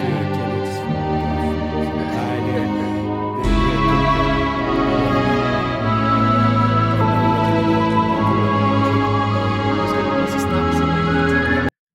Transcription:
Already playing: cello section G2, felt piano G2 D3 D#3 D4, viola section D4, violin section G4 C5
0.07 felt piano D3
0.47 felt piano D4
0.87 double bass section D#2, cello section D#2, felt piano D#2, viola section D#4, violin section D5
1.30 felt piano D4
1.71 felt piano G4 A#4
2.14 double bass section G#1, cello section G#2, felt piano G#2, violin section F#4 C5
2.58 felt piano C4
3.02 felt piano F#4 G#4, flute section B5
3.42 double bass section C#2, felt piano C#2, cello section C#3, violin section E4 E5, viola section E4, flute section C#6, concert bass drum, crash
3.83 viola section E4
4.24 viola section C#4
4.63 double bass section B1, cello section B2, felt piano E4 G#4, violin section F#4 D#5, flute section D#6
5.04 violin section G#4
5.42 violin section E4
5.82 double bass section A1, cello section A2, felt piano A2, viola section C#4, violin section E4 C#5, flute section E6
6.21 viola section B3
6.60 viola section B3
6.98 felt piano E4 A4, viola section E4, violin section E4 B4, flute section A5
7.76 flute section B5
8.14 double bass section G#1, felt piano G#2, cello section G#2, viola section C#4, violin section G#4 C#5, flute section C#6
9.32 double bass section F#1, cello section F#2, viola section C#4, felt piano D#4 C#5, violin section C#5, flute section D#6
9.72 viola section D#4
10.11 viola section C#4
10.48 double bass section E1, cello section E2, felt piano E2, viola section C#4, violin section G#4, flute section E6
11.06 flute section F#6
11.26 flute section G#6
11.45 flute section A6
11.64 viola section B3, felt piano D#4 B4, violin section G#4, flute section G#6

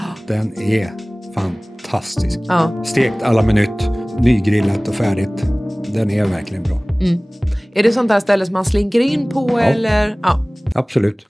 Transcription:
Already playing: synth keys G3 A#3 F4
0.16 closed hi-hat, shaker
0.41 shaker
0.56 synth keys G3 A#3 F4, shaker
0.83 shaker
0.99 closed hi-hat, shaker
1.22 shaker
1.38 snare, shaker
1.62 shaker
1.79 closed hi-hat, shaker
2.06 shaker
2.16 synth keys A#2 F3 A3 D4, kick, shaker
2.45 shaker
2.57 synth keys A3 F4, closed hi-hat, shaker
2.85 shaker
2.97 synth keys A#3 G4, snare
3.01 shaker
3.24 shaker
3.38 synth keys A3 F4, kick, closed hi-hat, shaker
3.79 synth keys A3 F4, kick, shaker
4.08 shaker
4.18 kick
4.23 closed hi-hat, shaker
4.60 synth keys B2 G#3 D4 E4, snare, shaker
4.87 shaker
5.01 synth keys G3 D4, closed hi-hat, shaker
5.43 synth keys C3 A#3 D#4, kick, shaker
5.69 shaker
5.84 closed hi-hat, shaker
6.09 shaker
6.25 snare, shaker
6.48 shaker
6.65 kick, closed hi-hat, shaker
6.89 kick
7.05 shaker
7.32 shaker
7.43 kick
7.47 closed hi-hat, shaker
7.86 snare, shaker
8.11 shaker
8.27 closed hi-hat, shaker
8.67 kick, shaker
8.93 shaker
9.08 synth keys D3 F3 C4, closed hi-hat, shaker
9.33 shaker
9.49 snare, shaker
9.72 shaker
9.89 kick, closed hi-hat, shaker
10.29 kick, shaker
10.56 shaker
10.66 kick

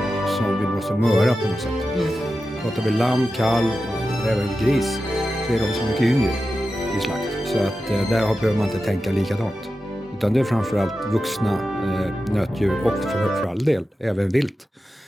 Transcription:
Already playing: double bass section G1, cello section G2, french horn section G3 D4, viola section B3 D4, flute section B4, violin section B4 B5, trumpet D5
0.04 bassoon G3, clarinet D4, cor anglais D5
0.23 bassoon G3, clarinet D4, cor anglais D5
0.43 bassoon G3, clarinet D4, cor anglais D5
0.64 bassoon G3, clarinet D4, cor anglais D5
0.83 bassoon G3, clarinet D4, cor anglais D5
1.04 double bass section A2, viola section A4, violin section A4 A6
1.42 double bass section G2, violin section G4 G6, viola section G4
1.61 double bass section C2, viola section C4, violin section C4 C6, cello section A4
1.79 double bass section D2, viola section D4, violin section D4 D6
1.99 double bass section E2, violin section E4 E6, viola section E4
2.19 double bass section D2, viola section D4, violin section D4 D6, cello section G4
2.57 double bass section F2, violin section F4 F6, viola section F4
2.76 double bass section G2, cello section E4, viola section G4, violin section G4 G6
2.95 cello section D4
3.14 cello section G4
3.33 double bass section C2, viola section E3 C4, cello section E4, violin section A4 G5 A6
3.71 violin section G6
3.90 double bass section B1, viola section G3 D4, cello section D4, violin section G4 D6
4.08 violin section E6
4.27 violin section F6
4.45 double bass section C2, viola section G3, violin section G4 G5 E6, cello section G4
4.83 violin section G6
5.02 viola section E3 E4, violin section G4 G5 C7, cello section A4
5.22 cello section G4
5.40 cello section A4
5.58 double bass section D2, viola section D4 F4, violin section B4 G5 A6
5.77 viola section B3 D4, violin section G4 F5 G6
5.95 viola section D4 F4, violin section B4 G5
6.13 double bass section C2, viola section G3 E4, cello section G4, violin section C5 G5 D7
6.32 viola section C4 G4, violin section G4 E5 C7
6.51 viola section G3 E4, violin section C5 G5
6.70 double bass section G1, viola section B3 F4, cello section B4, violin section D5 G5 B6
6.88 viola section D4 G4, violin section B4 F5 B6
7.07 viola section B3 F4, violin section D5 G5
7.25 double bass section G1, viola section D4 G4, cello section A4, violin section B4 F5 G6
7.44 viola section B3 F4, cello section G4, violin section D5 G5
7.63 viola section D4 G4, cello section F4, violin section B4 F5
7.82 double bass section A1, viola section C4 E4, cello section E4, violin section C5 E5 C7
8.01 viola section A3 C4, violin section A4 C5
8.20 viola section C4 E4, violin section C5 E5 A6
8.39 double bass section F1, viola section F3 D4, violin section F4 F5 D6, cello section A4
8.59 viola section A3 F4, violin section A4 D5 E6
8.79 viola section F3 D4, violin section F4 F5 F6
8.99 double bass section G1, viola section G3 D4, cello section G4, violin section B4 D5 D6
9.20 viola section B3, violin section G4 B4
9.41 viola section G3 D4, violin section B4 D5
9.60 double bass section G1, viola section B3, violin section G4 B4
9.80 viola section G3 D4, violin section B4 D5
10.01 viola section B3, violin section G4 B4
10.20 double bass section C2, cello section C3
10.39 violin section C4 E4 C5, viola section C4, clarinet A4, flute section C5, cor anglais C5
10.57 french horn section G3 E4, violin section C4 E4 D5, viola section D4, clarinet B4, flute section D5, cor anglais D5
10.77 double bass section G1, cello section G2, viola section E4, clarinet C5, violin section E5, cor anglais E5, flute section E5
10.96 violin section C4 E4 D5, viola section D4, clarinet B4, flute section D5, cor anglais D5
11.16 french horn section G3 E4, violin section C4 E4 C5, viola section C4, clarinet A4, cor anglais C5, flute section C5
11.34 double bass section B1, cello section B2, viola section G3, clarinet D4, cor anglais G4, flute section G4, violin section G4
11.55 violin section D4 F4
11.72 french horn section G3 F4, violin section D4 F4
11.92 double bass section B1, cello section B2
12.12 violin section D4 F4
12.30 french horn section G3 F4, violin section D4 F4
12.49 double bass section C2, timpani C3, cello section C3
12.68 viola section C4, violin section C4 E4 C5, clarinet A4, cor anglais C5, flute section C5
12.87 french horn section G3 E4, violin section C4 E4 D5, viola section D4, clarinet B4, cor anglais D5, flute section D5
13.06 double bass section G1, cello section G2, viola section E4, clarinet C5, cor anglais E5, flute section E5, violin section E5
13.24 violin section C4 E4 D5, viola section D4, clarinet B4, cor anglais D5, flute section D5

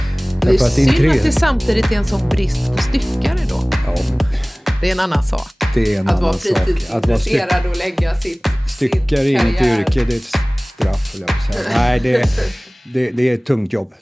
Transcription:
Already playing: analog synth bass F#1
0.18 open hi-hat
0.30 closed hi-hat
0.42 analog synth bass B1, kick, closed hi-hat
0.66 open hi-hat
0.78 closed hi-hat
0.89 kick, clap, closed hi-hat
1.13 open hi-hat
1.25 closed hi-hat
1.37 kick, closed hi-hat
1.60 open hi-hat
1.72 closed hi-hat
1.84 kick, clap, closed hi-hat
2.07 open hi-hat
2.19 closed hi-hat
2.31 kick, closed hi-hat
2.55 open hi-hat
2.67 closed hi-hat
2.78 kick, clap, closed hi-hat
3.02 open hi-hat
3.14 closed hi-hat
3.26 kick, clap, closed hi-hat
3.37 open hi-hat
3.49 open hi-hat
3.61 closed hi-hat
3.73 kick, clap, closed hi-hat
3.96 open hi-hat
4.08 closed hi-hat
4.20 kick, closed hi-hat
4.44 open hi-hat
4.55 closed hi-hat
4.67 kick, clap, closed hi-hat
4.91 open hi-hat
5.03 closed hi-hat
5.14 kick, closed hi-hat
5.38 open hi-hat
5.50 closed hi-hat
5.62 kick, clap, closed hi-hat
5.85 open hi-hat
5.97 closed hi-hat
6.09 kick, closed hi-hat
6.33 open hi-hat
6.44 closed hi-hat
6.56 kick, clap, closed hi-hat
6.80 open hi-hat
6.92 closed hi-hat
7.03 kick, closed hi-hat
7.15 open hi-hat
7.27 open hi-hat
7.39 closed hi-hat
7.51 kick, clap, closed hi-hat
7.74 open hi-hat
7.86 closed hi-hat
7.98 kick, closed hi-hat
8.22 open hi-hat
8.33 closed hi-hat
8.45 kick, clap, closed hi-hat
8.69 open hi-hat
8.81 closed hi-hat
8.92 kick, closed hi-hat
9.16 open hi-hat
9.28 closed hi-hat
9.40 kick, clap, closed hi-hat
9.63 open hi-hat
9.75 closed hi-hat
9.87 kick, closed hi-hat
9.99 clap, closed hi-hat
10.11 open hi-hat
10.22 closed hi-hat
10.34 kick, clap, closed hi-hat
10.58 open hi-hat
10.70 closed hi-hat
10.81 kick, clap, closed hi-hat
10.93 open hi-hat
11.05 open hi-hat
11.17 closed hi-hat
11.29 kick, clap, closed hi-hat
11.40 closed hi-hat
11.52 open hi-hat
11.64 closed hi-hat
11.76 analog synth bass F#1, kick, snare
12.23 analog synth bass F#1, kick, crash

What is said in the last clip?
Det är att synd intre- att det samtidigt är en sån brist på styckare då. Ja, men Det är en annan sak. det är en att vara annan vara styck, fritidsintresserad och lägga sitt, styckare sin inget karriär. yrke, det är ett straff, jag på att säga. Nej, det, det, det är ett tungt jobb.